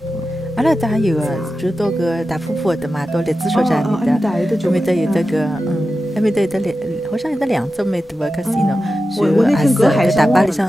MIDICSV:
0, 0, Header, 1, 2, 480
1, 0, Start_track
1, 0, Tempo, 636943
1, 435, Time_signature, 4, 2, 24, 8
1, 1399, Tempo, 619195
1, 3319, Tempo, 645161
1, 7876, End_track
2, 0, Start_track
2, 0, Title_t, "Marimba"
2, 0, Program_c, 0, 12
2, 0, Note_on_c, 0, 41, 56
2, 0, Note_on_c, 0, 48, 39
2, 0, Note_on_c, 0, 52, 46
2, 1, Note_on_c, 0, 72, 63
2, 52, Note_off_c, 0, 72, 0
2, 52, Note_on_c, 0, 72, 64
2, 100, Note_off_c, 0, 52, 0
2, 103, Note_off_c, 0, 72, 0
2, 103, Note_on_c, 0, 72, 59
2, 166, Note_off_c, 0, 72, 0
2, 166, Note_on_c, 0, 72, 67
2, 195, Note_on_c, 0, 52, 42
2, 224, Note_off_c, 0, 72, 0
2, 224, Note_on_c, 0, 72, 57
2, 292, Note_off_c, 0, 72, 0
2, 310, Note_on_c, 0, 71, 65
2, 336, Note_off_c, 0, 48, 0
2, 409, Note_off_c, 0, 41, 0
2, 432, Note_off_c, 0, 71, 0
2, 434, Note_off_c, 0, 52, 0
2, 437, Note_on_c, 0, 48, 53
2, 438, Note_on_c, 0, 69, 77
2, 672, Note_off_c, 0, 69, 0
2, 678, Note_on_c, 0, 67, 75
2, 680, Note_on_c, 0, 52, 50
2, 915, Note_off_c, 0, 67, 0
2, 924, Note_on_c, 0, 59, 42
2, 925, Note_on_c, 0, 72, 83
2, 1070, Note_off_c, 0, 52, 0
2, 1160, Note_on_c, 0, 52, 52
2, 1304, Note_off_c, 0, 59, 0
2, 1371, Note_off_c, 0, 48, 0
2, 1380, Note_off_c, 0, 72, 0
2, 1392, Note_on_c, 0, 71, 91
2, 1393, Note_on_c, 0, 59, 53
2, 1541, Note_off_c, 0, 52, 0
2, 1638, Note_on_c, 0, 52, 52
2, 1781, Note_off_c, 0, 59, 0
2, 1858, Note_off_c, 0, 71, 0
2, 1874, Note_on_c, 0, 72, 86
2, 1878, Note_on_c, 0, 59, 49
2, 2024, Note_off_c, 0, 52, 0
2, 2123, Note_on_c, 0, 52, 50
2, 2262, Note_off_c, 0, 59, 0
2, 2336, Note_off_c, 0, 72, 0
2, 2339, Note_off_c, 0, 52, 0
2, 2348, Note_on_c, 0, 52, 63
2, 2349, Note_on_c, 0, 76, 85
2, 2580, Note_off_c, 0, 76, 0
2, 2597, Note_on_c, 0, 56, 53
2, 2601, Note_on_c, 0, 78, 92
2, 2825, Note_on_c, 0, 76, 81
2, 2827, Note_off_c, 0, 78, 0
2, 2828, Note_on_c, 0, 60, 49
2, 2979, Note_off_c, 0, 56, 0
2, 3071, Note_on_c, 0, 56, 48
2, 3218, Note_off_c, 0, 60, 0
2, 3284, Note_off_c, 0, 52, 0
2, 3295, Note_off_c, 0, 76, 0
2, 3314, Note_on_c, 0, 74, 95
2, 3315, Note_on_c, 0, 52, 54
2, 3458, Note_off_c, 0, 56, 0
2, 3543, Note_off_c, 0, 74, 0
2, 3546, Note_on_c, 0, 72, 85
2, 3547, Note_on_c, 0, 60, 49
2, 3779, Note_off_c, 0, 72, 0
2, 3787, Note_on_c, 0, 56, 49
2, 3788, Note_on_c, 0, 76, 78
2, 3932, Note_off_c, 0, 60, 0
2, 4024, Note_on_c, 0, 60, 47
2, 4171, Note_off_c, 0, 56, 0
2, 4220, Note_on_c, 0, 50, 55
2, 4231, Note_on_c, 0, 57, 39
2, 4240, Note_off_c, 0, 52, 0
2, 4243, Note_on_c, 0, 65, 43
2, 4248, Note_off_c, 0, 76, 0
2, 4255, Note_on_c, 0, 71, 74
2, 4266, Note_off_c, 0, 60, 0
2, 4312, Note_off_c, 0, 71, 0
2, 4312, Note_on_c, 0, 71, 56
2, 4368, Note_off_c, 0, 71, 0
2, 4368, Note_on_c, 0, 71, 62
2, 4425, Note_off_c, 0, 71, 0
2, 4425, Note_on_c, 0, 71, 57
2, 4475, Note_off_c, 0, 71, 0
2, 4475, Note_on_c, 0, 71, 65
2, 4533, Note_off_c, 0, 71, 0
2, 4533, Note_on_c, 0, 71, 59
2, 4586, Note_off_c, 0, 71, 0
2, 4586, Note_on_c, 0, 71, 65
2, 4643, Note_off_c, 0, 71, 0
2, 4643, Note_on_c, 0, 71, 61
2, 4696, Note_off_c, 0, 71, 0
2, 4696, Note_on_c, 0, 71, 62
2, 4756, Note_off_c, 0, 71, 0
2, 4756, Note_on_c, 0, 71, 57
2, 4812, Note_off_c, 0, 71, 0
2, 4812, Note_on_c, 0, 71, 68
2, 4867, Note_off_c, 0, 71, 0
2, 4867, Note_on_c, 0, 71, 58
2, 4922, Note_off_c, 0, 71, 0
2, 4922, Note_on_c, 0, 71, 62
2, 4975, Note_off_c, 0, 71, 0
2, 4975, Note_on_c, 0, 71, 63
2, 5027, Note_off_c, 0, 71, 0
2, 5027, Note_on_c, 0, 71, 67
2, 5080, Note_off_c, 0, 71, 0
2, 5080, Note_on_c, 0, 71, 57
2, 5136, Note_off_c, 0, 71, 0
2, 5136, Note_on_c, 0, 71, 66
2, 5191, Note_off_c, 0, 71, 0
2, 5191, Note_on_c, 0, 71, 59
2, 5242, Note_off_c, 0, 71, 0
2, 5242, Note_on_c, 0, 71, 66
2, 5290, Note_off_c, 0, 71, 0
2, 5290, Note_on_c, 0, 71, 60
2, 5343, Note_off_c, 0, 71, 0
2, 5343, Note_on_c, 0, 71, 67
2, 5392, Note_off_c, 0, 71, 0
2, 5392, Note_on_c, 0, 71, 61
2, 5447, Note_off_c, 0, 71, 0
2, 5447, Note_on_c, 0, 71, 65
2, 5496, Note_off_c, 0, 71, 0
2, 5496, Note_on_c, 0, 71, 61
2, 5552, Note_off_c, 0, 71, 0
2, 5552, Note_on_c, 0, 71, 63
2, 5601, Note_off_c, 0, 71, 0
2, 5601, Note_on_c, 0, 71, 61
2, 5656, Note_off_c, 0, 71, 0
2, 5656, Note_on_c, 0, 71, 66
2, 5711, Note_off_c, 0, 71, 0
2, 5711, Note_on_c, 0, 71, 59
2, 5769, Note_off_c, 0, 71, 0
2, 5769, Note_on_c, 0, 71, 63
2, 5831, Note_off_c, 0, 71, 0
2, 5831, Note_on_c, 0, 71, 56
2, 5891, Note_off_c, 0, 71, 0
2, 5891, Note_on_c, 0, 71, 67
2, 5934, Note_off_c, 0, 71, 0
2, 6158, Note_off_c, 0, 50, 0
2, 6164, Note_off_c, 0, 57, 0
2, 6170, Note_off_c, 0, 65, 0
2, 6204, Note_on_c, 0, 52, 57
2, 6204, Note_on_c, 0, 76, 90
2, 6440, Note_off_c, 0, 76, 0
2, 6441, Note_on_c, 0, 79, 84
2, 6444, Note_on_c, 0, 55, 48
2, 6679, Note_off_c, 0, 79, 0
2, 6683, Note_on_c, 0, 62, 47
2, 6686, Note_on_c, 0, 78, 84
2, 6834, Note_off_c, 0, 55, 0
2, 6930, Note_on_c, 0, 55, 48
2, 7071, Note_off_c, 0, 62, 0
2, 7138, Note_off_c, 0, 52, 0
2, 7148, Note_off_c, 0, 78, 0
2, 7167, Note_on_c, 0, 49, 66
2, 7167, Note_on_c, 0, 76, 88
2, 7170, Note_off_c, 0, 55, 0
2, 7396, Note_off_c, 0, 76, 0
2, 7397, Note_on_c, 0, 52, 47
2, 7397, Note_on_c, 0, 75, 88
2, 7449, Note_off_c, 0, 75, 0
2, 7449, Note_on_c, 0, 75, 70
2, 7502, Note_off_c, 0, 75, 0
2, 7502, Note_on_c, 0, 75, 72
2, 7557, Note_off_c, 0, 75, 0
2, 7557, Note_on_c, 0, 75, 71
2, 7611, Note_off_c, 0, 75, 0
2, 7611, Note_on_c, 0, 75, 75
2, 7630, Note_on_c, 0, 61, 45
2, 7666, Note_off_c, 0, 75, 0
2, 7666, Note_on_c, 0, 75, 73
2, 7714, Note_off_c, 0, 75, 0
2, 7714, Note_on_c, 0, 75, 74
2, 7762, Note_off_c, 0, 75, 0
2, 7762, Note_on_c, 0, 75, 71
2, 7778, Note_off_c, 0, 52, 0
2, 7818, Note_off_c, 0, 75, 0
2, 7818, Note_on_c, 0, 75, 75
2, 7876, Note_off_c, 0, 49, 0
2, 7876, Note_off_c, 0, 61, 0
2, 7876, Note_off_c, 0, 75, 0
2, 7876, End_track
0, 0, End_of_file